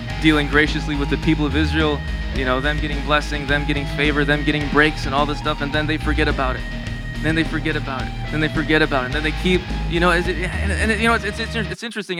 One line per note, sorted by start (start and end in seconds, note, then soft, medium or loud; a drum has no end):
0.09 0.55 G#1 loud
0.09 0.36 G#2 medium
0.09 0.36 D#3 loud
0.09 0.36 G#3 loud
0.09 0.49 G5 loud
0.09 kick loud
0.09 open hi-hat medium
0.38 0.51 G#2 medium
0.38 0.51 D#3 medium
0.38 open hi-hat medium
0.49 0.65 G#2 medium
0.49 0.65 D#3 medium
0.49 0.94 G#5 loud
0.49 kick medium
0.65 0.88 G#1 loud
0.65 0.91 G#2 medium
0.65 0.91 D#3 medium
0.65 snare loud
0.65 open hi-hat medium
0.93 1.17 G#1 loud
0.93 1.08 G#2 medium
0.93 1.08 D#3 medium
0.93 1.23 A#5 medium
0.93 open hi-hat soft
1.09 1.22 G#2 medium
1.09 1.22 D#3 medium
1.22 1.46 G#1 medium
1.22 1.48 G#2 medium
1.22 1.48 D#3 medium
1.22 1.80 G#5 loud
1.22 kick loud
1.22 open hi-hat medium
1.50 1.73 D#2 medium
1.50 1.64 G#2 medium
1.50 1.64 D#3 medium
1.50 open hi-hat medium
1.65 1.79 G#2 medium
1.65 1.79 D#3 medium
1.78 2.01 C#2 loud
1.78 2.05 G#2 medium
1.78 2.05 D#3 medium
1.78 2.31 D#5 medium
1.78 snare loud
1.78 open hi-hat medium
2.07 2.30 G#1 medium
2.07 2.22 G#2 medium
2.07 2.21 D#3 medium
2.07 open hi-hat medium
2.22 2.35 G#2 medium
2.22 2.36 D#3 medium
2.33 2.58 G#1 loud
2.33 2.61 G#2 medium
2.33 2.92 D#5 medium
2.33 kick loud
2.33 open hi-hat medium
2.37 2.61 D#3 medium
2.63 2.86 G#1 medium
2.63 2.78 G#2 medium
2.63 2.77 D#3 medium
2.63 open hi-hat medium
2.78 2.91 G#2 medium
2.78 2.91 D#3 medium
2.78 kick medium
2.90 3.37 G#1 medium
2.90 3.17 G#2 medium
2.90 3.17 D#3 medium
2.90 3.78 G#5 medium
2.90 snare loud
2.90 open hi-hat medium
3.21 3.34 G#2 medium
3.21 3.33 D#3 medium
3.21 open hi-hat medium
3.34 3.47 G#2 medium
3.34 3.48 D#3 medium
3.48 3.94 G#1 medium
3.48 3.73 G#2 medium
3.48 3.74 D#3 medium
3.48 kick loud
3.48 open hi-hat medium
3.74 3.89 G#2 medium
3.74 3.88 D#3 medium
3.74 4.02 E5 medium
3.74 kick medium
3.78 open hi-hat medium
3.90 4.02 G#2 medium
3.90 4.02 D#3 medium
4.03 4.50 G#1 medium
4.03 4.29 G#2 medium
4.03 4.29 D#3 medium
4.03 4.14 E5 medium
4.03 snare loud
4.03 open hi-hat medium
4.14 4.62 D#5 medium
4.32 4.46 G#2 medium
4.32 4.45 D#3 medium
4.32 open hi-hat soft
4.46 4.59 G#2 medium
4.46 4.59 D#3 medium
4.58 5.07 D#1 loud
4.58 4.87 D#2 medium
4.58 4.87 A#2 medium
4.58 4.87 D#3 medium
4.58 4.98 G5 medium
4.58 kick loud
4.58 open hi-hat medium
4.88 5.01 D#2 medium
4.88 5.01 A#2 medium
4.88 open hi-hat medium
4.98 5.15 A#2 medium
4.98 5.40 G#5 medium
5.03 5.14 D#2 medium
5.03 kick medium
5.15 5.40 D#1 loud
5.15 5.42 D#2 medium
5.15 5.42 A#2 medium
5.15 snare loud
5.15 open hi-hat medium
5.42 5.68 D#1 medium
5.42 5.58 D#2 medium
5.42 5.57 A#2 medium
5.42 5.70 A#5 medium
5.46 open hi-hat medium
5.58 5.71 D#2 medium
5.58 5.72 A#2 medium
5.70 5.97 D#1 medium
5.70 5.98 D#2 medium
5.70 5.99 A#2 medium
5.70 6.30 G5 medium
5.70 kick loud
5.70 open hi-hat medium
6.00 6.25 A#1 medium
6.00 6.14 D#2 medium
6.00 6.14 A#2 medium
6.00 open hi-hat medium
6.15 6.28 D#2 soft
6.15 6.28 A#2 medium
6.28 6.52 G#1 medium
6.28 6.55 D#2 medium
6.28 6.55 A#2 medium
6.28 6.81 D#5 medium
6.28 snare loud
6.28 open hi-hat medium
6.57 6.81 D#1 medium
6.57 6.72 D#2 medium
6.57 6.71 A#2 medium
6.57 open hi-hat soft
6.72 6.85 D#2 medium
6.72 6.86 A#2 medium
6.84 7.09 D#1 loud
6.84 7.12 D#2 medium
6.84 7.12 A#2 medium
6.84 7.37 D#5 medium
6.84 kick loud
6.84 open hi-hat medium
7.15 7.38 D#1 medium
7.15 7.29 D#2 medium
7.15 7.29 A#2 medium
7.15 open hi-hat medium
7.29 7.42 D#2 medium
7.29 7.42 A#2 medium
7.29 kick medium
7.42 7.88 D#1 medium
7.42 7.68 D#2 medium
7.42 7.68 A#2 medium
7.42 8.29 G5 medium
7.42 snare loud
7.42 open hi-hat medium
7.71 7.84 D#2 medium
7.71 7.84 A#2 medium
7.71 open hi-hat medium
7.85 7.98 D#2 medium
7.85 7.98 A#2 medium
7.99 8.45 D#1 medium
7.99 8.24 D#2 medium
7.99 8.24 A#2 medium
7.99 kick loud
7.99 open hi-hat medium
8.25 8.39 D#2 medium
8.25 8.39 A#2 medium
8.25 8.54 E5 medium
8.25 open hi-hat medium
8.40 8.54 D#2 medium
8.40 8.54 A#2 medium
8.54 9.00 D#1 loud
8.54 8.81 D#2 medium
8.54 8.81 A#2 medium
8.54 9.07 D#5 medium
8.54 snare loud
8.54 open hi-hat medium
8.83 8.96 D#2 medium
8.83 8.95 A#2 medium
8.83 open hi-hat soft
8.96 9.12 D#2 medium
8.96 9.11 A#2 medium
9.10 9.58 G#1 loud
9.10 9.38 G#2 medium
9.10 9.38 D#3 loud
9.10 9.39 G#3 medium
9.10 9.50 G5 medium
9.10 kick medium
9.10 open hi-hat medium
9.40 9.54 G#2 medium
9.40 9.53 D#3 medium
9.40 open hi-hat medium
9.54 9.68 G#2 medium
9.54 9.68 D#3 medium
9.54 9.67 G#5 medium
9.54 kick medium
9.68 9.91 G#1 medium
9.68 9.94 G#2 medium
9.68 9.94 D#3 medium
9.68 10.26 G#5 medium
9.68 snare loud
9.68 open hi-hat medium
9.96 10.19 G#1 medium
9.96 10.10 G#2 medium
9.96 10.09 D#3 medium
9.96 open hi-hat medium
10.10 10.24 G#2 medium
10.10 10.24 D#3 medium
10.24 10.48 G#1 medium
10.24 10.50 G#2 medium
10.24 10.50 D#3 medium
10.24 11.76 D#5 medium
10.24 kick loud
10.24 open hi-hat medium
10.53 10.76 D#2 medium
10.53 10.66 G#2 medium
10.53 10.65 D#3 medium
10.53 open hi-hat soft
10.66 10.79 G#2 medium
10.66 10.79 D#3 medium
10.80 11.03 C#2 medium
10.80 11.06 G#2 medium
10.80 11.06 D#3 medium
10.80 snare loud
10.80 open hi-hat medium
11.08 11.32 C#2 medium
11.08 11.21 G#2 medium
11.08 11.21 D#3 medium
11.08 open hi-hat soft
11.22 11.37 G#2 medium
11.22 11.37 D#3 medium
11.38 11.63 G#2 medium
11.38 11.63 D#3 medium
11.65 11.76 G#2 medium
11.65 11.76 D#3 medium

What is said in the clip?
dealing graciously with the people of Israel. You know, them getting blessing, them getting favor, them getting breaks, and all this stuff, and then they forget about it. Then they forget about it. Then they forget about it. And then they keep, you know, it, and, and, you know, it's, it's, it's, it's interesting.